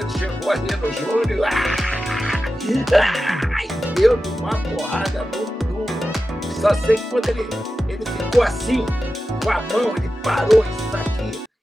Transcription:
Already playing: B3 C#4 E4 F#4 A4 C#5 F#5 A5 E6
0.01 A1, closed hi-hat
0.15 A1 B3 C#4 E4 F#4, kick, closed hi-hat
0.29 A1 F#4, cowbell
0.42 open hi-hat
0.55 A1 B3 C#4 E4 F#4, closed hi-hat
0.69 muted clean electric guitar stroke, kick, clap, closed hi-hat
0.83 E4 F#4 A4 C#5
0.97 open hi-hat, cowbell
1.10 B3 C#4 E4 F#4, closed hi-hat
1.24 A1, kick, closed hi-hat
1.51 A1 B3 C#4 E4 F#4 A4 C#5, open hi-hat
1.65 A1 F#4, closed hi-hat, cowbell
1.79 kick, clap, closed hi-hat
1.92 A1 B3 C#4 E4 F#4 A4 C#5, closed hi-hat
2.06 A1, open hi-hat
2.19 A1 E4, closed hi-hat
2.33 B3 C#4 E4 F#4, kick, closed hi-hat
2.47 A1, cowbell
2.60 open hi-hat, high tom
2.74 C#2 E4, closed hi-hat, high tom
2.87 B3 C#4 E4 B4, muted clean electric guitar stroke, kick, clap, closed hi-hat, mid tom
3.01 E4 F#4 A4 C#5, closed hi-hat, mid tom
3.14 B3 C#4 E4 F#4, open hi-hat, cowbell
3.29 mid tom, open hi-hat
3.42 E2 D4 B5, kick, closed hi-hat
3.69 E2 A3 B3 D4 E4 F#4 A4 B4 D5, open hi-hat
3.83 E2 A4, closed hi-hat, cowbell
3.97 A4, kick, clap, closed hi-hat
4.10 E2 A3 B3 D4 E4 F#4 A4 B4 D5, closed hi-hat
4.24 E2, open hi-hat
4.38 E2, closed hi-hat
4.51 E2 A3 B3 D4 E4 F#4, kick, closed hi-hat
4.65 E2 F#4, cowbell
4.79 B4, open hi-hat
4.92 E2 A3 B3 D4 F#4, closed hi-hat
5.06 muted clean electric guitar stroke, kick, clap, closed hi-hat
5.19 E4 A4 B4 C#5
5.33 open hi-hat, cowbell
5.47 A3 B3 D4 F#4, closed hi-hat
5.61 E2, kick, closed hi-hat
5.87 E2 A3 B3 D4 E4 F#4 A4 B4 D5, open hi-hat
6.02 E2 E5, closed hi-hat, cowbell
6.15 kick, clap, closed hi-hat
6.28 E2 A3 B3 D4 E4 F#4 A4 B4 C#5, closed hi-hat
6.42 E2, open hi-hat
6.56 E2, closed hi-hat
6.69 A3 B3 D4 E4 E5, kick, closed hi-hat
6.84 E2, cowbell
6.97 open hi-hat
7.10 A3 B3 D4 F#4, closed hi-hat
7.24 muted clean electric guitar stroke, kick, clap, closed hi-hat
7.38 E4 A4 B4 C#5
7.51 A2, open hi-hat, cowbell
7.65 B3 C#4 E4 F#4, open hi-hat
7.79 A1 C#5 F#5 A5 E6, kick, closed hi-hat
8.05 A1 B3 C#4 E4 F#4 A4 C#5, open hi-hat
8.20 A1 A4, closed hi-hat, cowbell
8.33 A4, kick, clap, closed hi-hat
8.46 A1 B3 C#4 E4 F#4 A4 E5, closed hi-hat
8.60 A1, open hi-hat
8.74 A1, closed hi-hat
8.87 A1 B3 C#4 E4 F#4, kick, closed hi-hat
9.02 A1 F#4, cowbell
9.15 open hi-hat
9.28 A1 B3 C#4 E4 F#4, closed hi-hat
9.42 muted clean electric guitar stroke, kick, clap, closed hi-hat
9.56 E4 F#4 A4 C#5
9.70 open hi-hat, cowbell
9.83 B3 C#4 E4 F#4, closed hi-hat
9.97 A1, kick, closed hi-hat
10.23 A1 B3 C#4 E4 F#4 A4 B4, open hi-hat
10.37 A1 F#4, closed hi-hat, cowbell
10.51 kick, clap, closed hi-hat
10.64 A1 B3 C#4 E4 F#4 A4 C#5, closed hi-hat
10.79 A1, open hi-hat
10.92 A1 E4, closed hi-hat
11.06 B3 C#4 E4 F#4, kick, closed hi-hat
11.19 A1, cowbell
11.33 open hi-hat

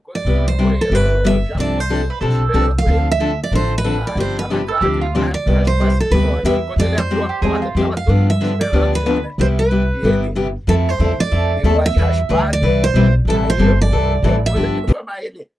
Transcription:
0.15 D5
0.25 C2 C3 G3 B3 E4 G4
0.48 C5
0.58 C3 G3 B3 E4 G4
0.81 A4
0.90 G1 C3 G3 B3 E4 G4
0.95 B4
1.24 C3 G3 B3 E4 G4 E5
1.55 C2 C3 F3 C4 D4 A4
1.60 D5
1.80 C5
1.90 C3 F3 C4 D4 A4
2.10 B4
2.21 B1 C3 F3 C4 D4 A4
2.54 C2 C3 F3 C4 D4 A4
2.78 F5
2.86 D2 D3 F3 C4 D4 A4
3.11 E5
3.20 D3 F3 C4 D4 A4
3.43 D5
3.51 A1 D3 F3 C4 D4 A4
3.55 C5
3.78 B4
3.84 D3 F3 C4 D4 A4
4.07 D5
4.15 G1 C3 F3 C4 D4 G4
4.20 C5
4.39 B4
4.50 C3 F3 C4 D4 G4
4.68 A4
4.81 D2 C3 F3 C4 D4 G4
5.01 F4
5.15 C3 F3 C4 D4 G4
5.34 D5
5.46 C2 C3 G3 B3 E4 G4
5.67 C5
5.80 C3 G3 B3 E4 G4
6.00 A4
6.11 D2 C3 G3 B3 E4 G4 B4
6.43 E2 C3 G3 B3 E4 G4 E5
6.76 F2 F3 G#3 C4 G4 D5
6.98 C5
7.11 F3 G#3 C4 G4
7.29 G4
7.42 E2 F3 G#3 C4 G4 G#4
7.62 F4
7.75 F2 F3 G#3 C4 G4
7.97 F5
8.07 G2 D3 F3 B3 D4 G4
8.30 E5
8.40 D3 F3 B3 D4 G4
8.61 D5
8.72 D2 D3 F3 B3 D4 G4
8.95 B4
9.06 D3 F3 B3 D4 G4
9.38 C2 C3 G3 B3 E4 G4 C5
9.59 B4
9.71 C3 G3 B3 E4 G4
10.03 G1 C3 G3 B3 E4 G4
10.35 C3 G3 B3 E4 G4
10.67 F2 F3 A3 C4 E4 A4
10.89 C5
10.99 E2 F3 A3 C4 E4 A4
11.18 D5, muted upright bass stroke
11.31 F2 F3 A3 C4 E4 A4
11.63 D#2 F3 A3 C4 E4 A4
11.86 E5
11.96 E2 E3 G3 C4 E4 B4
12.29 D2 E3 G3 C4 E4 B4
12.53 D5
12.61 C2 E3 G3 C4 E4 B4
12.84 C5
12.94 B1 E3 G3 C4 E4 B4
13.25 A1 E3 G3 C4 E4 A4
13.30 A4
13.50 C5
13.58 G1 E3 G3 C4 E4 A4
13.82 D5
13.90 C2 E3 G3 C4 E4 A4
14.22 A1 E3 G3 C4 E4 A4
14.46 E5
14.55 G1 D3 F3 B3 D4 G4
14.87 B1 D3 F3 B3 D4 G4

